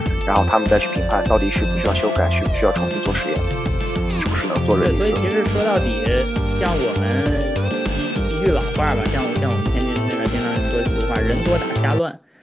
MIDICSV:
0, 0, Header, 1, 6, 480
1, 0, Start_track
1, 0, Tempo, 600000
1, 46, Time_signature, 4, 2, 24, 8
1, 9599, End_track
2, 0, Start_track
2, 0, Title_t, "Analog synth pad"
2, 0, Program_c, 0, 89
2, 0, Note_on_c, 0, 81, 76
2, 43, Note_on_c, 0, 86, 92
2, 44, Note_on_c, 0, 65, 78
2, 44, Note_on_c, 0, 72, 84
2, 3853, Note_off_c, 0, 65, 0
2, 3853, Note_off_c, 0, 72, 0
2, 3885, Note_on_c, 0, 79, 77
2, 3886, Note_on_c, 0, 58, 86
2, 5774, Note_off_c, 0, 81, 0
2, 7692, Note_off_c, 0, 86, 0
2, 7694, Note_off_c, 0, 58, 0
2, 7724, Note_on_c, 0, 81, 78
2, 7726, Note_on_c, 0, 72, 85
2, 7727, Note_on_c, 0, 88, 94
2, 9599, Note_off_c, 0, 72, 0
2, 9599, Note_off_c, 0, 79, 0
2, 9599, Note_off_c, 0, 81, 0
2, 9599, Note_off_c, 0, 88, 0
2, 9599, End_track
3, 0, Start_track
3, 0, Title_t, "Lead electric guitar"
3, 0, Program_c, 1, 29
3, 0, Note_on_c, 1, 69, 104
3, 287, Note_on_c, 1, 72, 100
3, 300, Note_off_c, 1, 69, 0
3, 764, Note_off_c, 1, 72, 0
3, 767, Note_on_c, 1, 74, 95
3, 990, Note_off_c, 1, 74, 0
3, 1007, Note_on_c, 1, 72, 101
3, 1482, Note_off_c, 1, 72, 0
3, 1485, Note_on_c, 1, 76, 108
3, 1933, Note_off_c, 1, 76, 0
3, 1966, Note_on_c, 1, 74, 98
3, 2204, Note_on_c, 1, 72, 104
3, 2213, Note_off_c, 1, 74, 0
3, 2653, Note_off_c, 1, 72, 0
3, 2686, Note_on_c, 1, 69, 85
3, 3374, Note_off_c, 1, 69, 0
3, 3652, Note_on_c, 1, 67, 94
3, 4132, Note_on_c, 1, 69, 96
3, 4143, Note_off_c, 1, 67, 0
3, 4369, Note_off_c, 1, 69, 0
3, 4373, Note_on_c, 1, 70, 99
3, 4609, Note_off_c, 1, 70, 0
3, 4612, Note_on_c, 1, 72, 98
3, 4850, Note_off_c, 1, 72, 0
3, 4854, Note_on_c, 1, 70, 98
3, 5321, Note_off_c, 1, 70, 0
3, 5331, Note_on_c, 1, 70, 105
3, 5811, Note_on_c, 1, 74, 106
3, 5822, Note_off_c, 1, 70, 0
3, 6050, Note_on_c, 1, 72, 108
3, 6055, Note_off_c, 1, 74, 0
3, 6522, Note_off_c, 1, 72, 0
3, 6526, Note_on_c, 1, 70, 96
3, 7002, Note_off_c, 1, 70, 0
3, 7005, Note_on_c, 1, 69, 95
3, 7485, Note_on_c, 1, 67, 96
3, 7499, Note_off_c, 1, 69, 0
3, 7968, Note_on_c, 1, 69, 90
3, 7979, Note_off_c, 1, 67, 0
3, 8203, Note_off_c, 1, 69, 0
3, 8207, Note_on_c, 1, 70, 93
3, 8443, Note_off_c, 1, 70, 0
3, 8446, Note_on_c, 1, 72, 95
3, 8686, Note_off_c, 1, 72, 0
3, 8689, Note_on_c, 1, 70, 97
3, 9022, Note_off_c, 1, 70, 0
3, 9048, Note_on_c, 1, 69, 93
3, 9406, Note_on_c, 1, 67, 83
3, 9418, Note_off_c, 1, 69, 0
3, 9599, Note_off_c, 1, 67, 0
3, 9599, End_track
4, 0, Start_track
4, 0, Title_t, "FM electric piano"
4, 0, Program_c, 2, 5
4, 3886, Note_on_c, 2, 58, 91
4, 3886, Note_on_c, 2, 62, 87
4, 3886, Note_on_c, 2, 67, 82
4, 3886, Note_on_c, 2, 69, 103
4, 4217, Note_off_c, 2, 58, 0
4, 4217, Note_off_c, 2, 62, 0
4, 4217, Note_off_c, 2, 67, 0
4, 4217, Note_off_c, 2, 69, 0
4, 4246, Note_on_c, 2, 62, 83
4, 4246, Note_on_c, 2, 67, 78
4, 4247, Note_on_c, 2, 58, 92
4, 4247, Note_on_c, 2, 69, 101
4, 4577, Note_off_c, 2, 58, 0
4, 4577, Note_off_c, 2, 62, 0
4, 4577, Note_off_c, 2, 67, 0
4, 4577, Note_off_c, 2, 69, 0
4, 4606, Note_on_c, 2, 58, 72
4, 4606, Note_on_c, 2, 67, 67
4, 4606, Note_on_c, 2, 69, 81
4, 4607, Note_on_c, 2, 62, 67
4, 4817, Note_off_c, 2, 58, 0
4, 4817, Note_off_c, 2, 62, 0
4, 4817, Note_off_c, 2, 67, 0
4, 4817, Note_off_c, 2, 69, 0
4, 4846, Note_on_c, 2, 62, 66
4, 4846, Note_on_c, 2, 69, 77
4, 4847, Note_on_c, 2, 58, 72
4, 4847, Note_on_c, 2, 67, 68
4, 4939, Note_off_c, 2, 58, 0
4, 4939, Note_off_c, 2, 62, 0
4, 4939, Note_off_c, 2, 69, 0
4, 4940, Note_off_c, 2, 67, 0
4, 5085, Note_on_c, 2, 58, 89
4, 5085, Note_on_c, 2, 81, 96
4, 5086, Note_on_c, 2, 62, 77
4, 5086, Note_on_c, 2, 67, 77
4, 5416, Note_off_c, 2, 58, 0
4, 5417, Note_off_c, 2, 62, 0
4, 5417, Note_off_c, 2, 67, 0
4, 5417, Note_off_c, 2, 81, 0
4, 5445, Note_on_c, 2, 58, 75
4, 5445, Note_on_c, 2, 62, 67
4, 5445, Note_on_c, 2, 67, 68
4, 5445, Note_on_c, 2, 81, 82
4, 5776, Note_off_c, 2, 62, 0
4, 5776, Note_off_c, 2, 67, 0
4, 5776, Note_off_c, 2, 81, 0
4, 5777, Note_off_c, 2, 58, 0
4, 5806, Note_on_c, 2, 58, 94
4, 5806, Note_on_c, 2, 67, 82
4, 5806, Note_on_c, 2, 69, 104
4, 5807, Note_on_c, 2, 62, 89
4, 6137, Note_off_c, 2, 58, 0
4, 6137, Note_off_c, 2, 62, 0
4, 6137, Note_off_c, 2, 67, 0
4, 6137, Note_off_c, 2, 69, 0
4, 6167, Note_on_c, 2, 67, 86
4, 6168, Note_on_c, 2, 58, 96
4, 6168, Note_on_c, 2, 62, 84
4, 6168, Note_on_c, 2, 69, 107
4, 6498, Note_off_c, 2, 58, 0
4, 6498, Note_off_c, 2, 62, 0
4, 6498, Note_off_c, 2, 67, 0
4, 6498, Note_off_c, 2, 69, 0
4, 6526, Note_on_c, 2, 62, 66
4, 6526, Note_on_c, 2, 67, 68
4, 6526, Note_on_c, 2, 69, 81
4, 6527, Note_on_c, 2, 58, 70
4, 6737, Note_off_c, 2, 58, 0
4, 6737, Note_off_c, 2, 62, 0
4, 6737, Note_off_c, 2, 67, 0
4, 6737, Note_off_c, 2, 69, 0
4, 6768, Note_on_c, 2, 58, 74
4, 6768, Note_on_c, 2, 62, 70
4, 6768, Note_on_c, 2, 67, 68
4, 6768, Note_on_c, 2, 69, 81
4, 6860, Note_off_c, 2, 58, 0
4, 6860, Note_off_c, 2, 62, 0
4, 6860, Note_off_c, 2, 67, 0
4, 6860, Note_off_c, 2, 69, 0
4, 7006, Note_on_c, 2, 58, 86
4, 7006, Note_on_c, 2, 62, 79
4, 7006, Note_on_c, 2, 67, 77
4, 7006, Note_on_c, 2, 69, 95
4, 7337, Note_off_c, 2, 58, 0
4, 7337, Note_off_c, 2, 62, 0
4, 7337, Note_off_c, 2, 67, 0
4, 7337, Note_off_c, 2, 69, 0
4, 7367, Note_on_c, 2, 58, 74
4, 7367, Note_on_c, 2, 62, 69
4, 7367, Note_on_c, 2, 67, 72
4, 7367, Note_on_c, 2, 69, 85
4, 7697, Note_off_c, 2, 58, 0
4, 7697, Note_off_c, 2, 62, 0
4, 7697, Note_off_c, 2, 67, 0
4, 7697, Note_off_c, 2, 69, 0
4, 7728, Note_on_c, 2, 60, 89
4, 7728, Note_on_c, 2, 64, 83
4, 7728, Note_on_c, 2, 67, 85
4, 7728, Note_on_c, 2, 69, 101
4, 8058, Note_off_c, 2, 60, 0
4, 8058, Note_off_c, 2, 64, 0
4, 8058, Note_off_c, 2, 67, 0
4, 8058, Note_off_c, 2, 69, 0
4, 8088, Note_on_c, 2, 64, 80
4, 8088, Note_on_c, 2, 67, 84
4, 8088, Note_on_c, 2, 69, 102
4, 8089, Note_on_c, 2, 60, 94
4, 8418, Note_off_c, 2, 60, 0
4, 8418, Note_off_c, 2, 64, 0
4, 8418, Note_off_c, 2, 67, 0
4, 8418, Note_off_c, 2, 69, 0
4, 8448, Note_on_c, 2, 60, 72
4, 8448, Note_on_c, 2, 64, 68
4, 8448, Note_on_c, 2, 69, 83
4, 8449, Note_on_c, 2, 67, 68
4, 8658, Note_off_c, 2, 60, 0
4, 8658, Note_off_c, 2, 64, 0
4, 8658, Note_off_c, 2, 67, 0
4, 8658, Note_off_c, 2, 69, 0
4, 8688, Note_on_c, 2, 67, 70
4, 8689, Note_on_c, 2, 60, 76
4, 8689, Note_on_c, 2, 64, 70
4, 8689, Note_on_c, 2, 69, 79
4, 8780, Note_off_c, 2, 67, 0
4, 8780, Note_off_c, 2, 69, 0
4, 8781, Note_off_c, 2, 60, 0
4, 8781, Note_off_c, 2, 64, 0
4, 8927, Note_on_c, 2, 60, 87
4, 8927, Note_on_c, 2, 64, 75
4, 8927, Note_on_c, 2, 69, 96
4, 8928, Note_on_c, 2, 67, 76
4, 9257, Note_off_c, 2, 60, 0
4, 9257, Note_off_c, 2, 69, 0
4, 9258, Note_off_c, 2, 64, 0
4, 9258, Note_off_c, 2, 67, 0
4, 9287, Note_on_c, 2, 60, 73
4, 9287, Note_on_c, 2, 64, 69
4, 9287, Note_on_c, 2, 67, 70
4, 9288, Note_on_c, 2, 69, 78
4, 9599, Note_off_c, 2, 60, 0
4, 9599, Note_off_c, 2, 64, 0
4, 9599, Note_off_c, 2, 67, 0
4, 9599, Note_off_c, 2, 69, 0
4, 9599, End_track
5, 0, Start_track
5, 0, Title_t, "Analog synth bass"
5, 0, Program_c, 3, 38
5, 46, Note_on_c, 3, 29, 98
5, 144, Note_off_c, 3, 29, 0
5, 287, Note_on_c, 3, 41, 86
5, 384, Note_off_c, 3, 41, 0
5, 525, Note_on_c, 3, 29, 105
5, 623, Note_off_c, 3, 29, 0
5, 766, Note_on_c, 3, 41, 78
5, 864, Note_off_c, 3, 41, 0
5, 1005, Note_on_c, 3, 29, 92
5, 1104, Note_off_c, 3, 29, 0
5, 1246, Note_on_c, 3, 41, 95
5, 1442, Note_off_c, 3, 41, 0
5, 1486, Note_on_c, 3, 29, 99
5, 1584, Note_off_c, 3, 29, 0
5, 1726, Note_on_c, 3, 41, 82
5, 1922, Note_off_c, 3, 41, 0
5, 1966, Note_on_c, 3, 29, 95
5, 2064, Note_off_c, 3, 29, 0
5, 2205, Note_on_c, 3, 41, 82
5, 2304, Note_off_c, 3, 41, 0
5, 2445, Note_on_c, 3, 29, 94
5, 2543, Note_off_c, 3, 29, 0
5, 2686, Note_on_c, 3, 41, 80
5, 2784, Note_off_c, 3, 41, 0
5, 2927, Note_on_c, 3, 29, 89
5, 3024, Note_off_c, 3, 29, 0
5, 3167, Note_on_c, 3, 41, 102
5, 3363, Note_off_c, 3, 41, 0
5, 3407, Note_on_c, 3, 29, 97
5, 3504, Note_off_c, 3, 29, 0
5, 3646, Note_on_c, 3, 41, 80
5, 3842, Note_off_c, 3, 41, 0
5, 3887, Note_on_c, 3, 31, 96
5, 3984, Note_off_c, 3, 31, 0
5, 4125, Note_on_c, 3, 43, 83
5, 4224, Note_off_c, 3, 43, 0
5, 4367, Note_on_c, 3, 31, 98
5, 4464, Note_off_c, 3, 31, 0
5, 4607, Note_on_c, 3, 43, 81
5, 4704, Note_off_c, 3, 43, 0
5, 4846, Note_on_c, 3, 31, 90
5, 4944, Note_off_c, 3, 31, 0
5, 5087, Note_on_c, 3, 43, 98
5, 5282, Note_off_c, 3, 43, 0
5, 5327, Note_on_c, 3, 31, 100
5, 5424, Note_off_c, 3, 31, 0
5, 5566, Note_on_c, 3, 43, 87
5, 5762, Note_off_c, 3, 43, 0
5, 5807, Note_on_c, 3, 31, 101
5, 5905, Note_off_c, 3, 31, 0
5, 6045, Note_on_c, 3, 43, 82
5, 6144, Note_off_c, 3, 43, 0
5, 6285, Note_on_c, 3, 31, 97
5, 6384, Note_off_c, 3, 31, 0
5, 6526, Note_on_c, 3, 43, 82
5, 6624, Note_off_c, 3, 43, 0
5, 6766, Note_on_c, 3, 31, 91
5, 6864, Note_off_c, 3, 31, 0
5, 7006, Note_on_c, 3, 43, 105
5, 7202, Note_off_c, 3, 43, 0
5, 7244, Note_on_c, 3, 31, 99
5, 7343, Note_off_c, 3, 31, 0
5, 7486, Note_on_c, 3, 43, 82
5, 7682, Note_off_c, 3, 43, 0
5, 7726, Note_on_c, 3, 33, 103
5, 7824, Note_off_c, 3, 33, 0
5, 7964, Note_on_c, 3, 45, 85
5, 8063, Note_off_c, 3, 45, 0
5, 8203, Note_on_c, 3, 33, 95
5, 8303, Note_off_c, 3, 33, 0
5, 8446, Note_on_c, 3, 45, 81
5, 8544, Note_off_c, 3, 45, 0
5, 8686, Note_on_c, 3, 33, 91
5, 8784, Note_off_c, 3, 33, 0
5, 8926, Note_on_c, 3, 45, 104
5, 9122, Note_off_c, 3, 45, 0
5, 9165, Note_on_c, 3, 33, 101
5, 9263, Note_off_c, 3, 33, 0
5, 9404, Note_on_c, 3, 45, 84
5, 9599, Note_off_c, 3, 45, 0
5, 9599, End_track
6, 0, Start_track
6, 0, Title_t, "Drums"
6, 46, Note_on_c, 9, 36, 120
6, 46, Note_on_c, 9, 42, 64
6, 126, Note_off_c, 9, 36, 0
6, 126, Note_off_c, 9, 42, 0
6, 166, Note_on_c, 9, 42, 38
6, 246, Note_off_c, 9, 42, 0
6, 286, Note_on_c, 9, 42, 89
6, 366, Note_off_c, 9, 42, 0
6, 406, Note_on_c, 9, 42, 39
6, 486, Note_off_c, 9, 42, 0
6, 526, Note_on_c, 9, 38, 126
6, 526, Note_on_c, 9, 42, 68
6, 606, Note_off_c, 9, 38, 0
6, 606, Note_off_c, 9, 42, 0
6, 644, Note_on_c, 9, 42, 37
6, 724, Note_off_c, 9, 42, 0
6, 765, Note_on_c, 9, 42, 88
6, 766, Note_on_c, 9, 36, 60
6, 845, Note_off_c, 9, 42, 0
6, 846, Note_off_c, 9, 36, 0
6, 886, Note_on_c, 9, 42, 38
6, 966, Note_off_c, 9, 42, 0
6, 1005, Note_on_c, 9, 42, 61
6, 1006, Note_on_c, 9, 36, 121
6, 1085, Note_off_c, 9, 42, 0
6, 1086, Note_off_c, 9, 36, 0
6, 1125, Note_on_c, 9, 42, 40
6, 1205, Note_off_c, 9, 42, 0
6, 1244, Note_on_c, 9, 42, 82
6, 1246, Note_on_c, 9, 36, 106
6, 1324, Note_off_c, 9, 42, 0
6, 1326, Note_off_c, 9, 36, 0
6, 1364, Note_on_c, 9, 42, 38
6, 1444, Note_off_c, 9, 42, 0
6, 1484, Note_on_c, 9, 38, 119
6, 1484, Note_on_c, 9, 42, 60
6, 1564, Note_off_c, 9, 38, 0
6, 1564, Note_off_c, 9, 42, 0
6, 1604, Note_on_c, 9, 42, 37
6, 1684, Note_off_c, 9, 42, 0
6, 1724, Note_on_c, 9, 42, 87
6, 1804, Note_off_c, 9, 42, 0
6, 1844, Note_on_c, 9, 42, 35
6, 1924, Note_off_c, 9, 42, 0
6, 1964, Note_on_c, 9, 42, 57
6, 1966, Note_on_c, 9, 36, 119
6, 2044, Note_off_c, 9, 42, 0
6, 2046, Note_off_c, 9, 36, 0
6, 2085, Note_on_c, 9, 42, 38
6, 2165, Note_off_c, 9, 42, 0
6, 2205, Note_on_c, 9, 42, 81
6, 2285, Note_off_c, 9, 42, 0
6, 2326, Note_on_c, 9, 38, 37
6, 2326, Note_on_c, 9, 42, 37
6, 2406, Note_off_c, 9, 38, 0
6, 2406, Note_off_c, 9, 42, 0
6, 2445, Note_on_c, 9, 38, 126
6, 2445, Note_on_c, 9, 42, 67
6, 2525, Note_off_c, 9, 38, 0
6, 2525, Note_off_c, 9, 42, 0
6, 2566, Note_on_c, 9, 42, 38
6, 2646, Note_off_c, 9, 42, 0
6, 2685, Note_on_c, 9, 42, 87
6, 2686, Note_on_c, 9, 36, 57
6, 2765, Note_off_c, 9, 42, 0
6, 2766, Note_off_c, 9, 36, 0
6, 2806, Note_on_c, 9, 42, 38
6, 2806, Note_on_c, 9, 47, 58
6, 2886, Note_off_c, 9, 42, 0
6, 2886, Note_off_c, 9, 47, 0
6, 2925, Note_on_c, 9, 42, 61
6, 2925, Note_on_c, 9, 47, 56
6, 2927, Note_on_c, 9, 36, 122
6, 3005, Note_off_c, 9, 42, 0
6, 3005, Note_off_c, 9, 47, 0
6, 3007, Note_off_c, 9, 36, 0
6, 3045, Note_on_c, 9, 38, 36
6, 3045, Note_on_c, 9, 42, 39
6, 3125, Note_off_c, 9, 38, 0
6, 3125, Note_off_c, 9, 42, 0
6, 3164, Note_on_c, 9, 42, 83
6, 3166, Note_on_c, 9, 36, 60
6, 3244, Note_off_c, 9, 42, 0
6, 3246, Note_off_c, 9, 36, 0
6, 3285, Note_on_c, 9, 42, 37
6, 3365, Note_off_c, 9, 42, 0
6, 3406, Note_on_c, 9, 38, 116
6, 3406, Note_on_c, 9, 42, 65
6, 3486, Note_off_c, 9, 38, 0
6, 3486, Note_off_c, 9, 42, 0
6, 3525, Note_on_c, 9, 42, 38
6, 3605, Note_off_c, 9, 42, 0
6, 3645, Note_on_c, 9, 42, 80
6, 3645, Note_on_c, 9, 47, 84
6, 3725, Note_off_c, 9, 42, 0
6, 3725, Note_off_c, 9, 47, 0
6, 3766, Note_on_c, 9, 42, 35
6, 3846, Note_off_c, 9, 42, 0
6, 3886, Note_on_c, 9, 42, 62
6, 3887, Note_on_c, 9, 36, 109
6, 3966, Note_off_c, 9, 42, 0
6, 3967, Note_off_c, 9, 36, 0
6, 4006, Note_on_c, 9, 42, 35
6, 4086, Note_off_c, 9, 42, 0
6, 4126, Note_on_c, 9, 42, 80
6, 4206, Note_off_c, 9, 42, 0
6, 4247, Note_on_c, 9, 42, 34
6, 4327, Note_off_c, 9, 42, 0
6, 4366, Note_on_c, 9, 38, 121
6, 4366, Note_on_c, 9, 42, 62
6, 4446, Note_off_c, 9, 38, 0
6, 4446, Note_off_c, 9, 42, 0
6, 4486, Note_on_c, 9, 42, 35
6, 4566, Note_off_c, 9, 42, 0
6, 4607, Note_on_c, 9, 36, 57
6, 4607, Note_on_c, 9, 42, 88
6, 4687, Note_off_c, 9, 36, 0
6, 4687, Note_off_c, 9, 42, 0
6, 4727, Note_on_c, 9, 42, 37
6, 4807, Note_off_c, 9, 42, 0
6, 4847, Note_on_c, 9, 36, 120
6, 4847, Note_on_c, 9, 42, 61
6, 4927, Note_off_c, 9, 36, 0
6, 4927, Note_off_c, 9, 42, 0
6, 4968, Note_on_c, 9, 42, 37
6, 5048, Note_off_c, 9, 42, 0
6, 5087, Note_on_c, 9, 36, 105
6, 5087, Note_on_c, 9, 42, 83
6, 5167, Note_off_c, 9, 36, 0
6, 5167, Note_off_c, 9, 42, 0
6, 5206, Note_on_c, 9, 42, 36
6, 5286, Note_off_c, 9, 42, 0
6, 5328, Note_on_c, 9, 38, 109
6, 5328, Note_on_c, 9, 42, 59
6, 5408, Note_off_c, 9, 38, 0
6, 5408, Note_off_c, 9, 42, 0
6, 5447, Note_on_c, 9, 42, 36
6, 5527, Note_off_c, 9, 42, 0
6, 5566, Note_on_c, 9, 42, 77
6, 5646, Note_off_c, 9, 42, 0
6, 5688, Note_on_c, 9, 42, 37
6, 5768, Note_off_c, 9, 42, 0
6, 5807, Note_on_c, 9, 36, 111
6, 5807, Note_on_c, 9, 42, 58
6, 5887, Note_off_c, 9, 36, 0
6, 5887, Note_off_c, 9, 42, 0
6, 5927, Note_on_c, 9, 42, 35
6, 6007, Note_off_c, 9, 42, 0
6, 6046, Note_on_c, 9, 42, 81
6, 6126, Note_off_c, 9, 42, 0
6, 6166, Note_on_c, 9, 38, 35
6, 6166, Note_on_c, 9, 42, 34
6, 6246, Note_off_c, 9, 38, 0
6, 6246, Note_off_c, 9, 42, 0
6, 6285, Note_on_c, 9, 38, 113
6, 6285, Note_on_c, 9, 42, 61
6, 6365, Note_off_c, 9, 38, 0
6, 6365, Note_off_c, 9, 42, 0
6, 6405, Note_on_c, 9, 42, 36
6, 6485, Note_off_c, 9, 42, 0
6, 6526, Note_on_c, 9, 36, 54
6, 6526, Note_on_c, 9, 42, 85
6, 6606, Note_off_c, 9, 36, 0
6, 6606, Note_off_c, 9, 42, 0
6, 6646, Note_on_c, 9, 42, 36
6, 6726, Note_off_c, 9, 42, 0
6, 6766, Note_on_c, 9, 36, 117
6, 6767, Note_on_c, 9, 42, 58
6, 6767, Note_on_c, 9, 47, 63
6, 6846, Note_off_c, 9, 36, 0
6, 6847, Note_off_c, 9, 42, 0
6, 6847, Note_off_c, 9, 47, 0
6, 6886, Note_on_c, 9, 38, 35
6, 6886, Note_on_c, 9, 42, 37
6, 6966, Note_off_c, 9, 38, 0
6, 6966, Note_off_c, 9, 42, 0
6, 7004, Note_on_c, 9, 42, 86
6, 7006, Note_on_c, 9, 36, 56
6, 7084, Note_off_c, 9, 42, 0
6, 7086, Note_off_c, 9, 36, 0
6, 7125, Note_on_c, 9, 42, 36
6, 7205, Note_off_c, 9, 42, 0
6, 7245, Note_on_c, 9, 38, 104
6, 7245, Note_on_c, 9, 42, 62
6, 7325, Note_off_c, 9, 38, 0
6, 7325, Note_off_c, 9, 42, 0
6, 7365, Note_on_c, 9, 42, 35
6, 7445, Note_off_c, 9, 42, 0
6, 7485, Note_on_c, 9, 42, 76
6, 7485, Note_on_c, 9, 47, 82
6, 7565, Note_off_c, 9, 42, 0
6, 7565, Note_off_c, 9, 47, 0
6, 7606, Note_on_c, 9, 42, 35
6, 7686, Note_off_c, 9, 42, 0
6, 7725, Note_on_c, 9, 42, 61
6, 7726, Note_on_c, 9, 36, 102
6, 7805, Note_off_c, 9, 42, 0
6, 7806, Note_off_c, 9, 36, 0
6, 7846, Note_on_c, 9, 42, 39
6, 7926, Note_off_c, 9, 42, 0
6, 7967, Note_on_c, 9, 42, 84
6, 8047, Note_off_c, 9, 42, 0
6, 8086, Note_on_c, 9, 42, 37
6, 8166, Note_off_c, 9, 42, 0
6, 8206, Note_on_c, 9, 38, 116
6, 8206, Note_on_c, 9, 42, 65
6, 8286, Note_off_c, 9, 38, 0
6, 8286, Note_off_c, 9, 42, 0
6, 8326, Note_on_c, 9, 42, 35
6, 8406, Note_off_c, 9, 42, 0
6, 8446, Note_on_c, 9, 36, 56
6, 8446, Note_on_c, 9, 42, 85
6, 8526, Note_off_c, 9, 36, 0
6, 8526, Note_off_c, 9, 42, 0
6, 8566, Note_on_c, 9, 42, 36
6, 8646, Note_off_c, 9, 42, 0
6, 8686, Note_on_c, 9, 36, 118
6, 8686, Note_on_c, 9, 42, 62
6, 8766, Note_off_c, 9, 36, 0
6, 8766, Note_off_c, 9, 42, 0
6, 8805, Note_on_c, 9, 42, 38
6, 8885, Note_off_c, 9, 42, 0
6, 8924, Note_on_c, 9, 42, 83
6, 8926, Note_on_c, 9, 36, 101
6, 9004, Note_off_c, 9, 42, 0
6, 9006, Note_off_c, 9, 36, 0
6, 9046, Note_on_c, 9, 42, 38
6, 9126, Note_off_c, 9, 42, 0
6, 9165, Note_on_c, 9, 38, 106
6, 9165, Note_on_c, 9, 42, 61
6, 9245, Note_off_c, 9, 38, 0
6, 9245, Note_off_c, 9, 42, 0
6, 9285, Note_on_c, 9, 42, 38
6, 9365, Note_off_c, 9, 42, 0
6, 9405, Note_on_c, 9, 42, 81
6, 9485, Note_off_c, 9, 42, 0
6, 9525, Note_on_c, 9, 42, 34
6, 9599, Note_off_c, 9, 42, 0
6, 9599, End_track
0, 0, End_of_file